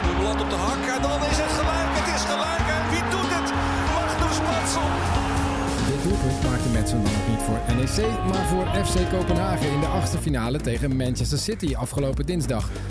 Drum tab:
HH |x-x-x-x-|x-x-x-x-|x-x-x-x-|x-x-x-x-|
TB |--x---x-|--x---x-|--x---x-|--x---x-|
SD |--o---o-|--o---o-|--o---o-|--o---o-|
BD |o---oo--|o---oo--|o--ooo--|o---oo--|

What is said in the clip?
belandt op de hak. En dan is het gelijk. Het is gelijk. En wie doet het? Magnus Matson. Dit doelpunt maakte Madsen dan ook niet voor NEC, maar voor FC Kopenhagen in de achtste finale tegen Manchester City afgelopen dinsdag.